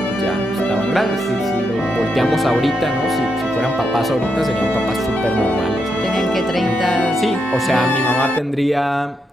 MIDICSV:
0, 0, Header, 1, 5, 480
1, 0, Start_track
1, 0, Tempo, 816327
1, 1043, Time_signature, 3, 2, 24, 8
1, 2007, Tempo, 780234
1, 5066, End_track
2, 0, Start_track
2, 0, Title_t, "Violin"
2, 0, Program_c, 0, 40
2, 0, Note_on_c, 0, 74, 82
2, 345, Note_on_c, 0, 76, 71
2, 354, Note_off_c, 0, 74, 0
2, 580, Note_on_c, 0, 74, 75
2, 589, Note_off_c, 0, 76, 0
2, 703, Note_on_c, 0, 76, 66
2, 712, Note_off_c, 0, 74, 0
2, 815, Note_on_c, 0, 78, 77
2, 824, Note_off_c, 0, 76, 0
2, 936, Note_on_c, 0, 74, 68
2, 945, Note_off_c, 0, 78, 0
2, 1041, Note_off_c, 0, 74, 0
2, 1044, Note_on_c, 0, 76, 78
2, 1276, Note_on_c, 0, 79, 76
2, 1285, Note_off_c, 0, 76, 0
2, 1519, Note_on_c, 0, 78, 74
2, 1528, Note_off_c, 0, 79, 0
2, 2007, Note_on_c, 0, 76, 77
2, 2016, Note_off_c, 0, 78, 0
2, 2244, Note_on_c, 0, 74, 69
2, 2253, Note_off_c, 0, 76, 0
2, 2475, Note_off_c, 0, 74, 0
2, 2479, Note_on_c, 0, 76, 86
2, 3085, Note_on_c, 0, 79, 74
2, 3094, Note_off_c, 0, 76, 0
2, 3206, Note_on_c, 0, 78, 81
2, 3215, Note_off_c, 0, 79, 0
2, 3336, Note_on_c, 0, 74, 72
2, 3345, Note_off_c, 0, 78, 0
2, 3459, Note_on_c, 0, 76, 81
2, 3468, Note_off_c, 0, 74, 0
2, 3944, Note_on_c, 0, 78, 92
2, 3953, Note_off_c, 0, 76, 0
2, 4427, Note_on_c, 0, 81, 102
2, 4436, Note_off_c, 0, 78, 0
2, 5066, Note_off_c, 0, 81, 0
2, 5066, End_track
3, 0, Start_track
3, 0, Title_t, "Cello"
3, 0, Program_c, 1, 42
3, 0, Note_on_c, 1, 69, 63
3, 81, Note_off_c, 1, 69, 0
3, 95, Note_on_c, 1, 67, 68
3, 1028, Note_off_c, 1, 67, 0
3, 1045, Note_on_c, 1, 66, 64
3, 2009, Note_on_c, 1, 64, 60
3, 2018, Note_off_c, 1, 66, 0
3, 2495, Note_off_c, 1, 64, 0
3, 2501, Note_on_c, 1, 69, 62
3, 2973, Note_on_c, 1, 67, 66
3, 2982, Note_off_c, 1, 69, 0
3, 3457, Note_on_c, 1, 69, 64
3, 3467, Note_off_c, 1, 67, 0
3, 3698, Note_on_c, 1, 67, 61
3, 3707, Note_off_c, 1, 69, 0
3, 3940, Note_off_c, 1, 67, 0
3, 3945, Note_on_c, 1, 66, 63
3, 4185, Note_on_c, 1, 64, 60
3, 4194, Note_off_c, 1, 66, 0
3, 4416, Note_on_c, 1, 66, 70
3, 4425, Note_off_c, 1, 64, 0
3, 4894, Note_on_c, 1, 69, 65
3, 4903, Note_off_c, 1, 66, 0
3, 5066, Note_off_c, 1, 69, 0
3, 5066, End_track
4, 0, Start_track
4, 0, Title_t, "Grand piano"
4, 0, Program_c, 2, 0
4, 0, Control_c, 2, 64, 127
4, 0, Note_on_c, 2, 35, 54
4, 0, Note_on_c, 2, 59, 46
4, 0, Note_on_c, 2, 67, 40
4, 0, Note_on_c, 2, 74, 44
4, 313, Note_off_c, 2, 59, 0
4, 315, Note_off_c, 2, 67, 0
4, 316, Note_off_c, 2, 74, 0
4, 340, Note_on_c, 2, 59, 46
4, 343, Note_on_c, 2, 67, 43
4, 346, Note_on_c, 2, 74, 52
4, 788, Note_off_c, 2, 59, 0
4, 790, Note_off_c, 2, 67, 0
4, 792, Note_off_c, 2, 74, 0
4, 819, Note_on_c, 2, 59, 41
4, 823, Note_on_c, 2, 67, 42
4, 823, Note_on_c, 2, 74, 43
4, 1026, Note_off_c, 2, 59, 0
4, 1028, Note_off_c, 2, 67, 0
4, 1028, Note_off_c, 2, 74, 0
4, 1051, Note_on_c, 2, 33, 61
4, 1055, Note_off_c, 2, 35, 0
4, 1055, Control_c, 2, 64, 0
4, 1157, Control_c, 2, 64, 127
4, 1280, Note_off_c, 2, 33, 0
4, 1288, Note_on_c, 2, 60, 42
4, 1292, Note_on_c, 2, 64, 44
4, 1296, Note_on_c, 2, 69, 48
4, 1745, Note_off_c, 2, 60, 0
4, 1747, Note_off_c, 2, 64, 0
4, 1749, Note_off_c, 2, 69, 0
4, 1777, Note_on_c, 2, 60, 46
4, 1781, Note_on_c, 2, 69, 49
4, 1782, Note_on_c, 2, 64, 47
4, 2233, Note_off_c, 2, 60, 0
4, 2235, Note_off_c, 2, 69, 0
4, 2236, Note_off_c, 2, 64, 0
4, 2264, Note_on_c, 2, 60, 41
4, 2265, Note_on_c, 2, 64, 41
4, 2270, Note_on_c, 2, 69, 47
4, 2476, Note_off_c, 2, 60, 0
4, 2477, Note_off_c, 2, 64, 0
4, 2480, Note_off_c, 2, 69, 0
4, 2504, Control_c, 2, 64, 0
4, 2504, Note_on_c, 2, 36, 61
4, 2608, Control_c, 2, 64, 127
4, 2729, Note_off_c, 2, 36, 0
4, 2741, Note_on_c, 2, 60, 47
4, 2744, Note_on_c, 2, 64, 43
4, 2746, Note_on_c, 2, 69, 52
4, 3186, Note_off_c, 2, 60, 0
4, 3187, Note_off_c, 2, 64, 0
4, 3188, Note_off_c, 2, 69, 0
4, 3213, Note_on_c, 2, 60, 50
4, 3215, Note_on_c, 2, 69, 53
4, 3216, Note_on_c, 2, 64, 48
4, 3673, Note_off_c, 2, 60, 0
4, 3674, Note_off_c, 2, 69, 0
4, 3675, Note_off_c, 2, 64, 0
4, 3702, Note_on_c, 2, 60, 44
4, 3702, Note_on_c, 2, 64, 43
4, 3703, Note_on_c, 2, 69, 44
4, 3917, Note_off_c, 2, 60, 0
4, 3917, Note_off_c, 2, 64, 0
4, 3918, Note_off_c, 2, 69, 0
4, 3944, Note_on_c, 2, 45, 58
4, 3950, Control_c, 2, 64, 0
4, 4031, Control_c, 2, 64, 127
4, 4176, Note_off_c, 2, 45, 0
4, 4186, Note_on_c, 2, 60, 46
4, 4188, Note_on_c, 2, 66, 43
4, 4190, Note_on_c, 2, 72, 47
4, 4629, Note_off_c, 2, 60, 0
4, 4631, Note_off_c, 2, 66, 0
4, 4631, Note_off_c, 2, 72, 0
4, 4660, Note_on_c, 2, 60, 47
4, 4663, Note_on_c, 2, 66, 48
4, 4664, Note_on_c, 2, 72, 51
4, 5066, Note_off_c, 2, 60, 0
4, 5066, Note_off_c, 2, 66, 0
4, 5066, Note_off_c, 2, 72, 0
4, 5066, End_track
5, 0, Start_track
5, 0, Title_t, "Viola"
5, 0, Program_c, 3, 41
5, 0, Note_on_c, 3, 55, 65
5, 1042, Note_off_c, 3, 55, 0
5, 1046, Note_on_c, 3, 60, 68
5, 2470, Note_off_c, 3, 60, 0
5, 2508, Note_on_c, 3, 57, 67
5, 3920, Note_off_c, 3, 57, 0
5, 3947, Note_on_c, 3, 59, 67
5, 4194, Note_on_c, 3, 57, 59
5, 4203, Note_off_c, 3, 59, 0
5, 4424, Note_on_c, 3, 60, 67
5, 4433, Note_off_c, 3, 57, 0
5, 4655, Note_off_c, 3, 60, 0
5, 4660, Note_on_c, 3, 62, 68
5, 4899, Note_on_c, 3, 60, 63
5, 4908, Note_off_c, 3, 62, 0
5, 5066, Note_off_c, 3, 60, 0
5, 5066, End_track
0, 0, End_of_file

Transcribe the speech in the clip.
pues ya estaban grandes. Si, si lo volteamos ahorita, ¿no? Si, si fueran papás ahorita, serían papás súper normales, ¿no? Tenían que 30... Sí, o sea, mi mamá tendría,